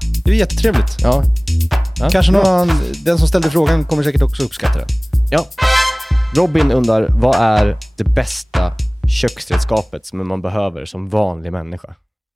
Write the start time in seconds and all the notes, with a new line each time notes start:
0.01 A1, open hi-hat
0.14 closed hi-hat, cabasa
0.26 kick, cabasa
0.39 closed hi-hat, cabasa
0.50 A1, open hi-hat
0.63 closed hi-hat, cabasa
0.74 kick, clap, cabasa
0.87 closed hi-hat, cabasa
0.99 A1, kick, open hi-hat
1.12 A1, closed hi-hat, cabasa
1.23 kick, cabasa
1.36 closed hi-hat, cabasa
1.48 E2, open hi-hat
1.60 closed hi-hat, cabasa
1.72 kick, clap, cabasa
1.85 closed hi-hat, cabasa
1.96 A1, open hi-hat
2.09 closed hi-hat, cabasa
2.21 kick, cabasa
2.33 cabasa
2.45 open hi-hat
2.58 cabasa
2.69 kick, clap, cabasa
2.83 cabasa
2.94 open hi-hat
3.06 cabasa
3.18 kick, cabasa
3.32 cabasa
3.43 clap, open hi-hat
3.56 cabasa
3.67 kick, clap, cabasa
3.81 cabasa
3.91 open hi-hat
4.05 cabasa
4.16 kick, cabasa
4.29 cabasa
4.40 open hi-hat
4.52 cabasa
4.65 kick, clap, cabasa
4.79 cabasa
4.89 kick, open hi-hat
5.02 cabasa
5.13 kick, cabasa
5.27 cabasa
5.38 open hi-hat
5.51 cabasa
5.62 kick, clap, cabasa
5.76 cabasa
5.87 open hi-hat
6.00 cabasa
6.11 kick
6.35 open hi-hat
6.60 kick, clap
6.84 open hi-hat
7.08 kick
7.33 clap, open hi-hat
7.57 kick, clap
7.82 open hi-hat
8.06 kick
8.30 open hi-hat
8.55 kick, clap
8.79 kick, open hi-hat
9.04 kick
9.28 open hi-hat
9.52 kick, clap
9.77 open hi-hat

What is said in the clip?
Det är jättetrevligt. Ja. ja. Kanske någon annan, den som ställde frågan kommer säkert också uppskatta den. Ja. Robin undrar, vad är det bästa köksredskapet som man behöver som vanlig människa?